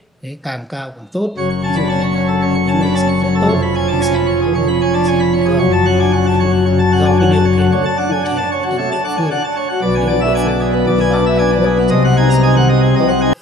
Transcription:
1.38 F#1 F#2 C#5
1.50 C#6
1.64 C#4 A5
1.76 D4 B5
1.89 C#4 A5
2.01 C#6
2.15 C#5
2.28 A4
2.42 C#3 C#5
2.55 C#6
2.68 C#4 A5
2.82 D4 B5
2.95 C#4 A5
3.09 C#6
3.22 C#5
3.35 A4
3.48 F1 F2 C#5
3.62 B5
3.75 C#4 G#5
3.88 D4 A5
4.01 C#4 G#5
4.14 B5
4.27 C#5
4.41 G#4
4.55 F1 F2 C#5
4.68 B5
4.81 C#4 G#5
4.94 D4 A5
5.08 C#4 G#5
5.20 B5
5.33 C#5
5.46 G#4
5.59 F#1 F#2 C#5
5.72 A5
5.86 C#4 F#5
5.99 D4 G#5
6.13 C#4 F#5
6.27 A5
6.39 C#5
6.52 F#4
6.66 C#3 C#5
6.79 A5
6.92 C#4 F#5
7.06 D4 G#5
7.19 C#4 F#5
7.33 A5
7.45 C#5
7.59 F#4
7.72 D2 D3 C#5
7.85 A5
7.97 D4 F#5
8.12 G#5
8.24 D4 F#5
8.38 A5
8.52 C#5
8.64 F#4
8.78 A3 C#5
8.91 A5
9.05 D4 F#5
9.17 G#5
9.30 D4 F#5
9.44 A5
9.57 C#5
9.69 F#4
9.82 B1 B2 D5
9.95 G#5
10.08 D4 D5
10.21 E5
10.35 D4 G#5
10.48 D5
10.61 G#4
10.73 B3
10.87 B1 B2 D5
11.00 G#5
11.13 D4 D5
11.26 E5
11.39 D4 G#5
11.53 D5
11.65 G#4
11.78 B3
11.90 C2 C3 D#5
12.04 F#5
12.17 D#4 G#5
12.30 A#5
12.43 D#4 G#5
12.56 F#5
12.69 D#5
12.83 G#4
12.96 C2 C3 D#5
13.08 F#5
13.21 D#4 G#5

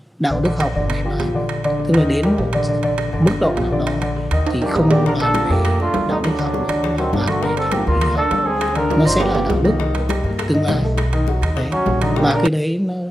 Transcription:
0.30 A#1 D3 D4 D5
0.45 D3 D4 D5, high timbale
0.60 high timbale, low timbale, claves
0.75 G1 D3 D4 D5
0.90 high timbale, claves
1.05 F3 F4 G4
1.19 A#1, high timbale, low timbale
1.34 D3 D4 D5
1.49 high timbale, claves
1.64 D3 D4 D5, high timbale
1.79 low timbale
1.93 D#2 D#3 D#4 D#5, high timbale, claves
2.23 G3 G4 A#4, high timbale
2.38 A#1, low timbale
2.53 D3 D4 D5, high timbale, claves
2.68 D3 D4 D5
2.83 D3 D4 D5, high timbale
2.98 high timbale, low timbale, claves
3.12 G1 D3 D4 D5
3.27 high timbale, claves
3.42 F3 F4 G4
3.57 A#1, high timbale, low timbale
3.72 D3 D4 D5
3.87 high timbale, claves
4.02 D3 D4 D5, high timbale
4.16 low timbale
4.31 D#2 D#3 D#4 D#5, high timbale, claves
4.46 high timbale
4.61 F3 G3 D4 G4 A#4, high timbale
4.75 A#1 G3 D#4, low timbale
4.91 D3 A#3 D4 G4 D5, low timbale, claves
5.05 D3 D4 A#4, high bongo, high conga
5.20 D4 A4, high bongo, high conga, high timbale
5.34 F3 F4, high bongo, high conga, high timbale, low timbale, claves
5.49 F2 A3 A#3 G4 A4, high bongo, high conga
5.64 high bongo, high conga, high timbale, claves
5.79 A3 D4 F4 D5, high bongo, high conga
5.94 D2, high bongo, low bongo, high conga, high timbale, low timbale
6.08 G3 A3 D#4 A4, high conga
6.24 F#3 D4, high bongo, high conga, high timbale, claves
6.39 D3 D4, high bongo, high conga, high timbale
6.53 F#3 F#4, high bongo, high conga, low timbale
6.68 D2 D4 D5, high bongo, high timbale, claves
6.83 high bongo, high conga
6.98 D#3 F#3 C4 F#4, high bongo, high conga, high timbale
7.13 G1 F#3 D4, high bongo, low bongo, high conga, low timbale
7.27 D3 A3 D4 F#4, high timbale, claves
7.43 D3 D4 A#4, high bongo, high conga
7.57 C4 A4, high bongo, high conga, high timbale
7.72 F3 A#3 F4 G4, high bongo, high conga, high timbale, low timbale, claves
7.87 D2 G3 A#3 F4 G4, high bongo, high conga
8.01 high bongo, high conga, high timbale, claves
8.16 D4 A4 D5, high bongo, high conga
8.31 D2, high bongo, low bongo, high conga, high timbale, low timbale
8.45 G#3 C4 G#4, high conga
8.61 high bongo, high conga, high timbale, claves
8.75 D3 D4 A#4, high bongo, high conga, high timbale
8.90 F3 F4, high bongo, high conga, high timbale
9.05 G1 D4 D#4 C5 D5, high bongo, claves
9.20 B3 G4, high bongo, high conga, low timbale
9.35 F3 F4, high bongo, high conga, low timbale
9.49 C2, high bongo, low bongo, high conga, low timbale
9.65 D#3 D#4, high conga, low timbale, claves
9.79 D#3 D#4, high bongo, high conga
9.94 high bongo, high conga, high timbale
10.09 G3 G4, high bongo, high conga, high timbale, low timbale, claves
10.24 G2 A#3 A#4, high bongo, high conga
10.38 high bongo, high conga, high timbale, claves
10.53 D#4 D#5, high bongo, high conga
10.67 B1, high bongo, low bongo, high conga, high timbale, low timbale
10.83 A3 A4, high conga
10.97 high bongo, high conga, high timbale, claves
11.13 D#3 D#4, high bongo, high conga, high timbale
11.27 F#3 F#4, high bongo, high conga, low timbale
11.41 D#2 D#4 D#5, high bongo, high timbale, claves
11.57 high bongo, high conga
11.71 F#3 C#4 F#4, high bongo, high conga, high timbale
11.86 A#1, high bongo, low bongo, high conga, low timbale
12.01 D3 F#3 D4 D#4, high timbale, claves
12.16 D3 A#3 D4 G4, high bongo, high conga
12.31 D4 A#4, high bongo, high conga, high timbale

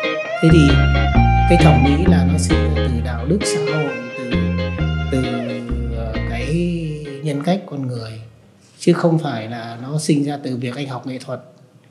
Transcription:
Already playing: D#5
0.03 D#4 A#4 C5
0.26 F5
0.50 D#2 D#3
0.69 C#2 C#3 D#4 G4 C#5
0.95 D#4 G4 C#5
1.15 A#1 A#2 G5
1.59 D#2 D#3 D#4 G4 C#5
1.85 D#4 G4 C#5
2.06 F2 F3
2.50 D#2 D#3 D#4 G#4 C5
2.76 D#4 G#4 C5
3.41 D#4 G#4 C5
3.67 D#4 G#4 A#4 C5
3.88 C5
4.32 F2 F3 D#4 G#4 C5
4.58 D#4 G#4 C5
4.78 D#2 D#3 F5
5.24 D#4 G#4 C5
5.49 D#4 G#4 C5
5.69 C2 C3
6.14 A#1 A#2 D#4 A#4 C5
6.40 D#4 A#4 C5
7.05 D#4 G#4 A#4 C5
7.31 D#4 A#4 C5
7.52 C#5
7.96 D#2 D#3 D#4 G4 C#5 D#5
8.22 D#4 G4 C#5
8.43 G2 G3
8.87 D#4 G4 C#5
9.13 D#4 G4 C#5

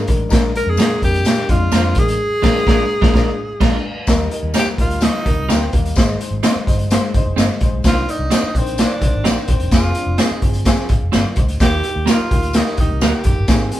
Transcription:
0.07 A1 G#3 D4 A#4, kick, closed hi-hat, high conga
0.29 A#1 G#3 D4 A#4, kick, snare, closed hi-hat, tambourine
0.54 G#3 D4 A#4, closed hi-hat, muted conga
0.66 F2 G#4
0.77 A#2 G#3 D4 F4 A#4, snare, closed hi-hat, tambourine, high conga
1.01 F2 G#3 D4 G4 A#4, kick, closed hi-hat, low conga
1.14 closed hi-hat
1.24 A#2 G#3 D4 A#4, snare, closed hi-hat, tambourine, muted conga
1.38 snare
1.49 F2 G#3 D4 F4, kick, closed hi-hat, low conga
1.72 F2 G#3 D4 F4 A#4 C5, snare, closed hi-hat, tambourine, high conga
1.95 A1 G#3 D4 A#4, kick, closed hi-hat, high conga
1.99 G#4
2.08 closed hi-hat
2.42 A#1 G#3 D4 F4 A#4, kick, snare, crash
2.66 A#1 G#3 D4 F4 A#4, kick, snare
3.01 A#1 G#3 D4 F4 A#4, kick, snare
3.13 A#1 G#3 D4 F4 A#4, kick, snare
3.60 A#1 G#3 D4 F4 A#4, kick, snare, crash
4.07 D#2 G3 D#4 A#4, kick, snare, closed hi-hat, tambourine, muted conga
4.31 G3 D#4 A#4, closed hi-hat, muted conga
4.43 D#2
4.54 G3 A#3 D#4 G4 A#4 C5, snare, closed hi-hat, tambourine, high conga
4.59 G4
4.66 muted fingered electric bass stroke
4.78 D2 G3 D#4 F4 A#4, kick, closed hi-hat
4.90 closed hi-hat
5.00 G3 D#4 F4, snare, closed hi-hat, tambourine, muted conga
5.15 snare
5.25 D#2 G3 D#4 A#4, kick, closed hi-hat, low conga
5.38 C2
5.48 D2 G3 A#3 C4 D#4 G4 A#4, snare, closed hi-hat, tambourine, high conga
5.72 D#2 G3 A#3 D#4 A#4, kick, closed hi-hat, high conga
5.85 closed hi-hat
5.96 G#1 G#3 D#4 C5, kick, snare, closed hi-hat, tambourine, muted conga
6.21 G#3 D#4 C5, closed hi-hat, muted conga
6.31 G#1
6.43 G#3 C4 D#4 G#4 C5, snare, closed hi-hat, tambourine, high conga
6.55 muted fingered electric bass stroke
6.67 G1 G#3 D#4 C5, kick, closed hi-hat
6.79 closed hi-hat
6.91 G#3 D#4 C5, snare, closed hi-hat, tambourine, muted conga
7.14 G#1 G#3 D#4 C5, kick, closed hi-hat, low conga
7.26 F1
7.36 G1 G#3 C4 D#4 G#4 C5, snare, closed hi-hat, tambourine, high conga
7.61 A#1 G#3 D#4 C5, kick, closed hi-hat, high conga
7.73 B1
7.84 C2 D#3 D4 F4 C5, kick, snare, closed hi-hat, tambourine, muted conga
8.08 D#3 D4 D#4 D5, closed hi-hat
8.19 C2
8.30 D#3 C4 D4 D#4 G4 C5 D5, snare, closed hi-hat, tambourine, high conga
8.43 muted fingered electric bass stroke
8.55 A#1 D#3 C4 D4 C5, kick, closed hi-hat
8.66 closed hi-hat
8.78 D#3 D4 C5, snare, closed hi-hat, tambourine, muted conga
9.01 C2 D#3 D4, kick, closed hi-hat, low conga
9.05 C5
9.15 G#1
9.24 A#1 D#3 C4 D4 D#4 G4 D5, snare, closed hi-hat, tambourine, high conga
9.28 C4 C5
9.48 D#1 D#3 D4 C5, kick, closed hi-hat, high conga
9.60 E1, closed hi-hat
9.71 F1 F3 C4 F4 G#4, kick, snare, closed hi-hat, tambourine, muted conga
9.95 F3 C4 D4, closed hi-hat
10.06 F1
10.18 F3 C4 D#4 F4 G#4 C5, snare, closed hi-hat, tambourine, high conga
10.31 muted fingered electric bass stroke
10.42 G1 F3 C4 G#4, kick, closed hi-hat, low conga
10.53 closed hi-hat
10.65 F3 C4 G#4, kick, snare, closed hi-hat, tambourine, muted conga
10.78 snare
10.89 G#1 G#4 F5, kick, closed hi-hat, low conga
11.02 F1
11.12 G1 C4 F4 G#4 C5 D5, snare, closed hi-hat, tambourine, high conga
11.26 high conga
11.36 C#2 D#4 C5, kick, closed hi-hat, high conga
11.48 D2, closed hi-hat
11.60 D#2 D#3 A#3 G4, kick, snare, closed hi-hat, tambourine, muted conga
11.83 D#3 A#3 G4, closed hi-hat, muted conga
11.96 D#2
12.06 D#3 A#3 D#4 G4 A#4, snare, closed hi-hat, tambourine, high conga
12.10 F4 G4
12.20 muted fingered electric bass stroke
12.30 D2 D#3 A#3 G4, kick, closed hi-hat
12.42 closed hi-hat
12.53 D#3 A#3 D#4 G4, snare, closed hi-hat, tambourine, muted conga
12.66 snare
12.78 D#2 D#3 A#3 D#4 G4, kick, closed hi-hat, low conga
12.90 C2
13.01 D2 D#3 A#3 D#4 G4 A#4, snare, closed hi-hat, tambourine, high conga
13.24 F#1 D#3 A#3 G4, kick, closed hi-hat, high conga
13.38 G1
13.48 D#3 C4 G#4, kick, snare, closed hi-hat, tambourine, muted conga
13.72 D#3 C4 G#4, closed hi-hat

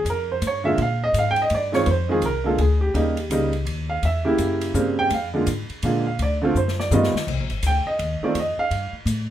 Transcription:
0.05 F2, hi-hat pedal, ride
0.10 A#4
0.32 C5
0.42 G2, hi-hat pedal, ride
0.47 C#5
0.64 D3 G#3 A#3 F4 E5
0.78 A#2, ride
0.82 F5
1.04 D#5
1.14 G#2, hi-hat pedal, ride
1.19 F5
1.31 G5
1.36 ride
1.42 D#5
1.50 G2, ride
1.55 D5
1.72 D#3 G#3 C4 F4 C#5, snare
1.86 F2 B4, ride
1.91 C5
2.09 D#3 G#3 C4 F4 G#4
2.22 C2 A#4, hi-hat pedal, ride
2.44 D3 G#3 A#3 F4 A4
2.58 D2 G#4, ride
2.81 G4
2.94 D#2 C#3 G3 A#3 D#4, ride
3.17 ride
3.30 C#2 C#3 G3 A#3 D#4, hi-hat pedal, ride
3.53 ride
3.65 D#2, ride
3.90 F5
4.03 E2 E5, ride
4.25 C#3 A#3 E4 G4
4.38 F#2, hi-hat pedal, ride
4.61 ride
4.74 G2 C#3 G3 A#3 C4, hi-hat pedal
4.99 G5
5.10 F2 F5, ride
5.34 D3 G#3 A#3 F4
5.47 G#2, hi-hat pedal, ride
5.70 muted upright bass stroke, ride
5.82 A#2 D3 G#3 A#3 F4, ride
6.06 F5
6.19 D2 D5, ride
6.42 D3 A3 C4 F4
6.55 F#2 C5, hi-hat pedal
6.68 snare
6.80 D5, snare
6.91 G2 D#3 G3 B3 F4 D#5, hi-hat pedal, mid tom
7.03 snare
7.14 muted upright bass stroke, snare
7.27 C2, kick, crash
7.40 A#1
7.50 G1, ride
7.63 D2, hi-hat pedal, ride
7.67 G5
7.86 D#5, muted upright bass stroke
7.99 D#2, ride
8.21 D#3 A3 C4 F4 D5, muted upright bass stroke
8.35 F2, ride
8.39 D#5
8.57 F5, muted upright bass stroke
8.71 G2, ride
8.93 muted upright bass stroke
9.06 A2, hi-hat pedal, ride

